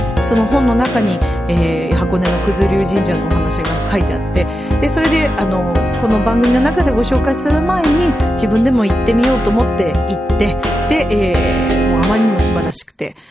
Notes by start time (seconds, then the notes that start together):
Already playing: G#1 F3 G#3 C4 F4 G#4 F5 G#5
0.16 A#1 A#2 C#3 A#3 C4 F4 A#4 C#5, kick, closed hi-hat
0.34 snare
0.51 A#1 C4 F4 A#4 C#5, closed hi-hat
0.85 A#1 C4 F4 A#4 D#5, snare, clap, closed hi-hat
1.21 A#1 C4 F4 A#4 C#5, kick, closed hi-hat
1.56 C4 F4 A#4 D#5, kick, closed hi-hat
1.91 A#1 C4 F4 A#4 C5, kick, closed hi-hat
2.26 A#1 C4 F4 A#4 D#5, snare, clap, closed hi-hat
2.61 F#1 C4 F4 A#4 C#5, kick, closed hi-hat
2.79 closed hi-hat
2.96 G#1 G#2 D#3 G#3 C4 D#4 G#4 D#5, closed hi-hat
3.13 snare
3.30 G#1 C4 D#4 G#4 D#5, kick, closed hi-hat
3.65 G#1 C4 D#4 G#4 F5, snare, clap, closed hi-hat
4.00 G#1 C4 D#4 G#4 D#5, kick, closed hi-hat
4.35 C4 D#4 G#4 D#5, kick, closed hi-hat
4.70 G#1 C4 D#4 G#4 D#5, kick, closed hi-hat
5.05 G#1 C4 D#4 G#4 D#5, snare, clap, closed hi-hat
5.40 F1 C4 D#4 G#4 D#5, closed hi-hat
5.75 F#1 F#3 C4 D#4 F#4 D#5, kick, closed hi-hat
5.93 snare
6.10 F#1 C4 D#4 F#4 D#5, closed hi-hat
6.44 F#1 C4 D#4 F#4 D#5, snare, clap, closed hi-hat
6.80 F#1 C4 D#4 F#4 D#5, kick, closed hi-hat
7.15 C4 D#4 F#4 D#5, kick, closed hi-hat
7.50 F#1 C4 D#4 F#4 D#5, kick, closed hi-hat
7.85 F#1 C4 D#4 F#4 D#5, snare, clap, closed hi-hat
8.20 F1 G#3 C4 F4 G#4 F5, kick, closed hi-hat
8.38 closed hi-hat
8.55 closed hi-hat
8.90 F1 C4 F4 G#4 D#5, kick, closed hi-hat
9.24 F1 C4 F4 G#4 F5, snare, clap, closed hi-hat
9.59 F1 C4 F4 G#4 D#5, kick, closed hi-hat
9.78 closed hi-hat
9.94 C4 F4 G#4 F5, kick, closed hi-hat
10.29 F1 C4 F4 G#4 F5, kick, closed hi-hat
10.64 F1 C4 F4 G#4 F5, snare, clap, closed hi-hat
10.99 F#1 C4 F4 G#4 F5, closed hi-hat
11.17 closed hi-hat
11.33 F1 F2 C3 D#3 G#3 C4 F4 G#4 D#5, kick, crash, tambourine
11.52 snare
11.69 F1 C4 F4 G#4 D#5, hi-hat pedal, open hi-hat, tambourine
12.03 D#3 G#3 C4 F4 G#4 D#5, snare, clap, hi-hat pedal, open hi-hat, tambourine
12.38 F1 D#3 G#3 C4 F4 G#4 D#5, kick, hi-hat pedal, open hi-hat, tambourine